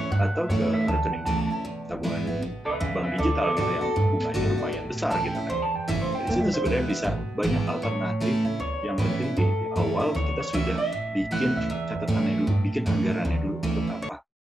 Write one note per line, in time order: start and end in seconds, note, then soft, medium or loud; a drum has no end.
0.00 0.11 C#4 medium
0.00 0.11 E4 medium
0.00 0.11 C#5 medium
0.11 0.26 G2 medium
0.11 0.85 A2 medium
0.11 0.35 F#5 medium
0.35 0.49 E5 medium
0.35 muted upright bass stroke medium
0.49 0.64 F#2 medium
0.49 0.87 E3 medium
0.49 0.87 A3 medium
0.49 0.87 C#4 medium
0.49 0.88 E4 medium
0.49 0.73 C#5 medium
0.74 0.88 E5 loud
0.74 muted upright bass stroke medium
0.88 1.03 D2 medium
0.88 1.62 E2 medium
0.88 1.12 A5 loud
1.12 1.25 F#5 medium
1.12 muted upright bass stroke medium
1.26 1.41 C#2 medium
1.26 1.49 E3 medium
1.26 1.50 A3 loud
1.26 1.50 C#4 loud
1.26 1.49 E4 loud
1.26 1.63 A5 loud
1.50 1.65 C#4 medium
1.50 1.64 E4 medium
1.65 1.80 E1 medium
1.65 2.39 E2 medium
1.89 1.98 E1 medium
2.03 2.18 G#1 medium
2.03 2.26 E3 medium
2.03 2.27 G#3 medium
2.03 2.27 B3 medium
2.03 2.26 E4 medium
2.27 2.37 G#1 loud
2.27 2.42 B3 soft
2.27 2.41 E4 medium
2.42 2.57 A1 loud
2.42 2.79 B2 medium
2.65 2.75 C#2 medium
2.65 2.79 B4 medium
2.65 2.80 E5 loud
2.80 2.96 E2 medium
2.80 3.18 C#3 loud
2.80 3.02 B4 medium
2.80 3.03 E5 loud
3.03 3.17 B4 medium
3.03 3.18 E5 medium
3.03 muted upright bass stroke medium
3.18 3.34 D2 loud
3.18 3.55 D3 medium
3.18 3.41 A4 medium
3.18 3.42 D5 loud
3.43 3.56 A4 medium
3.43 3.56 D5 loud
3.43 muted upright bass stroke medium
3.57 3.73 B2 loud
3.57 3.80 D3 medium
3.57 3.80 A3 medium
3.57 3.81 D4 medium
3.57 3.80 F#4 medium
3.57 3.80 A4 medium
3.57 3.81 D5 medium
3.81 3.96 D4 soft
3.81 3.95 F#4 medium
3.81 4.94 A4 loud
3.81 muted upright bass stroke medium
3.96 4.11 G2 loud
3.96 4.70 A2 medium
4.20 muted upright bass stroke medium
4.34 4.49 G1 medium
4.34 4.57 D3 loud
4.34 4.58 A3 loud
4.34 4.58 D4 loud
4.34 4.56 F#4 loud
4.58 4.73 D4 soft
4.58 4.72 F#4 medium
4.73 4.88 A1 medium
4.73 5.47 A2 medium
4.97 5.06 A1 medium
5.10 5.26 C#2 medium
5.10 5.34 E3 medium
5.10 5.35 A3 medium
5.10 5.35 C#4 medium
5.10 5.34 E4 medium
5.10 5.24 A5 loud
5.24 5.37 G5 loud
5.35 5.45 C#2 medium
5.35 5.50 C#4 medium
5.35 5.49 E4 medium
5.35 5.50 E5 medium
5.50 5.65 D2 loud
5.50 6.24 E2 medium
5.50 5.62 C5 loud
5.62 5.75 A5 loud
5.74 5.83 F#2 medium
5.74 5.88 G5 medium
5.88 6.04 F#1 loud
5.88 6.11 E3 loud
5.88 6.12 A3 loud
5.88 6.12 C#4 loud
5.88 6.11 E4 loud
5.88 6.01 E5 loud
6.01 6.14 C5 medium
6.12 6.27 C#4 soft
6.12 6.27 E4 medium
6.12 6.27 G5 medium
6.12 muted upright bass stroke medium
6.27 6.42 E1 loud
6.27 7.02 E2 medium
6.27 6.40 G5 medium
6.40 6.53 E5 medium
6.51 6.67 C5 loud
6.51 muted upright bass stroke medium
6.65 6.80 C#2 loud
6.65 6.89 E3 medium
6.65 6.89 G#3 medium
6.65 6.90 B3 medium
6.65 6.88 E4 medium
6.65 7.04 B4 loud
6.90 7.05 B3 soft
6.90 7.04 E4 medium
6.90 muted upright bass stroke medium
7.04 7.19 A1 loud
7.04 7.79 B2 medium
7.29 muted upright bass stroke medium
7.43 7.58 G#1 loud
7.43 7.66 E3 loud
7.43 7.67 G#3 loud
7.43 7.67 B3 loud
7.43 7.66 E4 loud
7.67 7.82 B3 soft
7.67 7.81 E4 medium
7.82 7.97 A1 medium
7.82 8.57 A2 medium
7.82 8.59 C#5 medium
8.06 8.15 A1 medium
8.20 8.35 C#2 medium
8.20 8.44 E3 medium
8.20 8.44 A3 medium
8.20 8.45 C#4 medium
8.20 8.44 E4 loud
8.44 8.54 C#2 medium
8.44 8.60 C#4 medium
8.44 8.59 E4 medium
8.59 8.74 D2 medium
8.59 9.34 E2 medium
8.59 9.00 C#5 medium
8.83 8.92 F#2 medium
8.98 9.13 A2 medium
8.98 9.21 E3 loud
8.98 9.22 A3 loud
8.98 9.22 C#4 loud
8.98 9.21 E4 loud
8.98 9.38 B4 medium
9.22 9.37 C#4 medium
9.22 9.37 E4 medium
9.22 muted upright bass stroke medium
9.37 9.52 G2 loud
9.37 10.12 A2 medium
9.37 10.18 A4 medium
9.62 muted upright bass stroke medium
9.76 9.91 F#2 medium
9.76 9.99 E3 medium
9.76 9.99 A3 medium
9.76 10.00 C#4 medium
9.76 9.98 E4 medium
10.00 10.15 C#4 medium
10.00 10.14 E4 medium
10.00 muted upright bass stroke medium
10.15 10.30 D2 medium
10.15 10.89 E2 medium
10.15 10.39 C#5 loud
10.40 10.54 C#5 medium
10.40 muted upright bass stroke medium
10.53 10.69 C#2 medium
10.53 10.77 E3 loud
10.53 10.77 A3 loud
10.53 10.77 C#4 loud
10.53 10.77 E4 loud
10.53 10.77 E5 loud
10.78 10.92 C#4 medium
10.78 10.92 E4 medium
10.78 11.32 E5 loud
10.78 muted upright bass stroke medium
10.92 11.07 A1 medium
10.92 11.67 A2 medium
11.17 11.26 A1 medium
11.31 11.46 C#2 loud
11.31 11.68 E3 medium
11.31 11.68 A3 medium
11.31 11.69 C#4 medium
11.31 11.69 E4 medium
11.31 11.57 F#5 loud
11.56 11.64 C#2 loud
11.56 11.62 E5 loud
11.70 11.85 D2 medium
11.70 12.44 E2 medium
11.70 12.44 E5 medium
11.94 12.03 F#2 medium
12.08 12.23 A2 medium
12.08 12.45 E3 loud
12.08 12.46 A3 medium
12.08 12.46 C#4 loud
12.08 12.46 E4 loud
12.33 muted upright bass stroke medium
12.47 12.62 G2 medium
12.47 13.22 A2 medium
12.72 muted upright bass stroke medium
12.86 13.01 F#2 medium
12.86 13.09 E3 medium
12.86 13.09 A3 medium
12.86 13.10 C#4 medium
12.86 13.08 E4 medium
13.10 13.25 C#4 soft
13.10 13.24 E4 medium
13.10 muted upright bass stroke medium
13.25 13.39 D2 medium
13.25 13.99 E2 medium
13.49 muted upright bass stroke medium
13.63 13.78 C#2 medium
13.63 13.86 E3 medium
13.63 13.87 A3 loud
13.63 13.87 C#4 loud
13.63 13.86 E4 loud
13.87 14.02 C#4 soft
13.87 14.01 E4 medium
14.02 14.09 D2 medium
14.02 14.09 D3 medium
14.02 14.09 C#5 medium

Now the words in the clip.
atau ke rekening tabungan bank digital gitu yang bunganya lumayan besar gitu kan. Nah, di situ hmm. sebenarnya bisa banyak alternatif. Yang penting di, di awal kita sudah bikin catatannya dulu, bikin anggarannya dulu untuk apa.